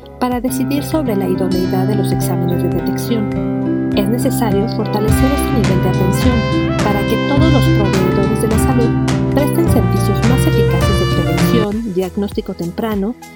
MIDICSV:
0, 0, Header, 1, 5, 480
1, 0, Start_track
1, 0, Key_signature, 0, "major"
1, 0, Tempo, 573614
1, 409, Time_signature, 4, 2, 24, 8
1, 9741, End_track
2, 0, Start_track
2, 0, Title_t, "Trumpet"
2, 0, Program_c, 0, 56
2, 4055, Note_on_c, 0, 71, 67
2, 4157, Note_off_c, 0, 71, 0
2, 4170, Note_on_c, 0, 69, 63
2, 4258, Note_off_c, 0, 69, 0
2, 4278, Note_on_c, 0, 67, 90
2, 4663, Note_off_c, 0, 67, 0
2, 4709, Note_on_c, 0, 72, 65
2, 4762, Note_on_c, 0, 71, 93
2, 4775, Note_off_c, 0, 72, 0
2, 5140, Note_on_c, 0, 72, 87
2, 5153, Note_off_c, 0, 71, 0
2, 5230, Note_off_c, 0, 72, 0
2, 5250, Note_on_c, 0, 72, 102
2, 5595, Note_on_c, 0, 76, 89
2, 5607, Note_off_c, 0, 72, 0
2, 5711, Note_on_c, 0, 72, 104
2, 5724, Note_off_c, 0, 76, 0
2, 6181, Note_off_c, 0, 72, 0
2, 6186, Note_on_c, 0, 72, 98
2, 6525, Note_off_c, 0, 72, 0
2, 6561, Note_on_c, 0, 71, 83
2, 6653, Note_off_c, 0, 71, 0
2, 6658, Note_on_c, 0, 69, 87
2, 7101, Note_off_c, 0, 69, 0
2, 7142, Note_on_c, 0, 67, 87
2, 7583, Note_off_c, 0, 67, 0
2, 7853, Note_on_c, 0, 71, 75
2, 7994, Note_on_c, 0, 69, 76
2, 8007, Note_off_c, 0, 71, 0
2, 8094, Note_on_c, 0, 67, 89
2, 8106, Note_off_c, 0, 69, 0
2, 8572, Note_off_c, 0, 67, 0
2, 8578, Note_on_c, 0, 70, 93
2, 8946, Note_on_c, 0, 72, 89
2, 8959, Note_off_c, 0, 70, 0
2, 9047, Note_off_c, 0, 72, 0
2, 9052, Note_on_c, 0, 74, 114
2, 9397, Note_off_c, 0, 74, 0
2, 9424, Note_on_c, 0, 77, 92
2, 9539, Note_on_c, 0, 74, 117
2, 9551, Note_off_c, 0, 77, 0
2, 9741, Note_off_c, 0, 74, 0
2, 9741, End_track
3, 0, Start_track
3, 0, Title_t, "Steel-string acoustic guitar"
3, 0, Program_c, 1, 25
3, 400, Note_on_c, 1, 48, 58
3, 647, Note_on_c, 1, 60, 47
3, 885, Note_on_c, 1, 55, 55
3, 1128, Note_on_c, 1, 62, 44
3, 1265, Note_off_c, 1, 62, 0
3, 1265, Note_on_c, 1, 64, 39
3, 1365, Note_off_c, 1, 48, 0
3, 1374, Note_on_c, 1, 48, 58
3, 1610, Note_on_c, 1, 67, 56
3, 1847, Note_off_c, 1, 55, 0
3, 1850, Note_on_c, 1, 55, 54
3, 2099, Note_off_c, 1, 60, 0
3, 2102, Note_on_c, 1, 60, 46
3, 2319, Note_off_c, 1, 48, 0
3, 2329, Note_on_c, 1, 48, 67
3, 2580, Note_off_c, 1, 60, 0
3, 2583, Note_on_c, 1, 60, 50
3, 2806, Note_off_c, 1, 55, 0
3, 2809, Note_on_c, 1, 55, 51
3, 3048, Note_off_c, 1, 64, 0
3, 3058, Note_on_c, 1, 64, 46
3, 3282, Note_off_c, 1, 48, 0
3, 3292, Note_on_c, 1, 48, 68
3, 3527, Note_off_c, 1, 67, 0
3, 3531, Note_on_c, 1, 67, 59
3, 3762, Note_off_c, 1, 55, 0
3, 3766, Note_on_c, 1, 55, 52
3, 4008, Note_off_c, 1, 60, 0
3, 4011, Note_on_c, 1, 60, 44
3, 4244, Note_off_c, 1, 48, 0
3, 4254, Note_on_c, 1, 48, 77
3, 4487, Note_off_c, 1, 64, 0
3, 4491, Note_on_c, 1, 64, 58
3, 4724, Note_off_c, 1, 55, 0
3, 4727, Note_on_c, 1, 55, 68
3, 4980, Note_off_c, 1, 67, 0
3, 4983, Note_on_c, 1, 67, 60
3, 5199, Note_off_c, 1, 48, 0
3, 5209, Note_on_c, 1, 48, 80
3, 5442, Note_off_c, 1, 64, 0
3, 5452, Note_on_c, 1, 64, 59
3, 5674, Note_off_c, 1, 55, 0
3, 5684, Note_on_c, 1, 55, 63
3, 6151, Note_off_c, 1, 48, 0
3, 6161, Note_on_c, 1, 48, 79
3, 6398, Note_off_c, 1, 64, 0
3, 6408, Note_on_c, 1, 64, 60
3, 6647, Note_off_c, 1, 55, 0
3, 6660, Note_on_c, 1, 55, 61
3, 6896, Note_off_c, 1, 67, 0
3, 6909, Note_on_c, 1, 67, 61
3, 6940, Note_off_c, 1, 60, 0
3, 7126, Note_off_c, 1, 48, 0
3, 7142, Note_on_c, 1, 48, 85
3, 7369, Note_off_c, 1, 64, 0
3, 7385, Note_on_c, 1, 64, 60
3, 7615, Note_off_c, 1, 55, 0
3, 7629, Note_on_c, 1, 55, 67
3, 8103, Note_on_c, 1, 46, 77
3, 8149, Note_off_c, 1, 48, 0
3, 8150, Note_off_c, 1, 64, 0
3, 8152, Note_off_c, 1, 55, 0
3, 8152, Note_off_c, 1, 67, 0
3, 8343, Note_on_c, 1, 62, 62
3, 8588, Note_on_c, 1, 53, 65
3, 8816, Note_on_c, 1, 70, 67
3, 9040, Note_off_c, 1, 46, 0
3, 9050, Note_on_c, 1, 46, 79
3, 9296, Note_off_c, 1, 62, 0
3, 9299, Note_on_c, 1, 62, 62
3, 9527, Note_off_c, 1, 53, 0
3, 9537, Note_on_c, 1, 53, 70
3, 9741, Note_off_c, 1, 46, 0
3, 9741, Note_off_c, 1, 53, 0
3, 9741, Note_off_c, 1, 62, 0
3, 9741, Note_off_c, 1, 70, 0
3, 9741, End_track
4, 0, Start_track
4, 0, Title_t, "Fingered electric bass"
4, 0, Program_c, 2, 33
4, 4251, Note_on_c, 2, 36, 95
4, 4556, Note_off_c, 2, 36, 0
4, 4626, Note_on_c, 2, 38, 86
4, 5899, Note_off_c, 2, 38, 0
4, 6169, Note_on_c, 2, 36, 84
4, 6475, Note_off_c, 2, 36, 0
4, 6538, Note_on_c, 2, 38, 81
4, 7814, Note_off_c, 2, 38, 0
4, 8092, Note_on_c, 2, 34, 88
4, 8471, Note_off_c, 2, 34, 0
4, 8471, Note_on_c, 2, 36, 80
4, 9741, Note_off_c, 2, 36, 0
4, 9741, End_track
5, 0, Start_track
5, 0, Title_t, "Drums"
5, 4252, Note_on_c, 9, 36, 109
5, 4252, Note_on_c, 9, 49, 91
5, 4336, Note_off_c, 9, 36, 0
5, 4336, Note_off_c, 9, 49, 0
5, 4494, Note_on_c, 9, 54, 56
5, 4577, Note_off_c, 9, 54, 0
5, 4725, Note_on_c, 9, 39, 101
5, 4728, Note_off_c, 9, 39, 0
5, 4728, Note_on_c, 9, 39, 70
5, 4812, Note_off_c, 9, 39, 0
5, 4967, Note_on_c, 9, 54, 69
5, 5051, Note_off_c, 9, 54, 0
5, 5205, Note_on_c, 9, 39, 66
5, 5212, Note_on_c, 9, 36, 113
5, 5289, Note_off_c, 9, 39, 0
5, 5296, Note_off_c, 9, 36, 0
5, 5456, Note_on_c, 9, 54, 61
5, 5539, Note_off_c, 9, 54, 0
5, 5684, Note_on_c, 9, 39, 108
5, 5691, Note_off_c, 9, 39, 0
5, 5691, Note_on_c, 9, 39, 86
5, 5774, Note_off_c, 9, 39, 0
5, 5924, Note_on_c, 9, 54, 62
5, 6008, Note_off_c, 9, 54, 0
5, 6170, Note_on_c, 9, 36, 105
5, 6253, Note_off_c, 9, 36, 0
5, 6402, Note_on_c, 9, 54, 57
5, 6486, Note_off_c, 9, 54, 0
5, 6645, Note_on_c, 9, 39, 115
5, 6646, Note_off_c, 9, 39, 0
5, 6646, Note_on_c, 9, 39, 70
5, 6730, Note_off_c, 9, 39, 0
5, 6887, Note_on_c, 9, 54, 64
5, 6970, Note_off_c, 9, 54, 0
5, 7129, Note_on_c, 9, 39, 67
5, 7134, Note_on_c, 9, 36, 119
5, 7212, Note_off_c, 9, 39, 0
5, 7217, Note_off_c, 9, 36, 0
5, 7372, Note_on_c, 9, 54, 58
5, 7455, Note_off_c, 9, 54, 0
5, 7605, Note_on_c, 9, 39, 79
5, 7606, Note_off_c, 9, 39, 0
5, 7606, Note_on_c, 9, 39, 106
5, 7689, Note_off_c, 9, 39, 0
5, 7853, Note_on_c, 9, 54, 58
5, 7937, Note_off_c, 9, 54, 0
5, 8092, Note_on_c, 9, 36, 105
5, 8175, Note_off_c, 9, 36, 0
5, 8336, Note_on_c, 9, 54, 62
5, 8420, Note_off_c, 9, 54, 0
5, 8564, Note_on_c, 9, 39, 76
5, 8569, Note_off_c, 9, 39, 0
5, 8569, Note_on_c, 9, 39, 110
5, 8653, Note_off_c, 9, 39, 0
5, 8808, Note_on_c, 9, 54, 62
5, 8891, Note_off_c, 9, 54, 0
5, 9052, Note_on_c, 9, 36, 122
5, 9053, Note_on_c, 9, 39, 62
5, 9135, Note_off_c, 9, 36, 0
5, 9136, Note_off_c, 9, 39, 0
5, 9291, Note_on_c, 9, 54, 62
5, 9374, Note_off_c, 9, 54, 0
5, 9524, Note_on_c, 9, 39, 111
5, 9534, Note_off_c, 9, 39, 0
5, 9534, Note_on_c, 9, 39, 82
5, 9618, Note_off_c, 9, 39, 0
5, 9741, End_track
0, 0, End_of_file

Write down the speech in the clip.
para decidir sobre la idoneidad de los exámenes de detección. Es necesario fortalecer este nivel de atención para que todos los proveedores de la salud presten servicios más eficaces de prevención, diagnóstico temprano,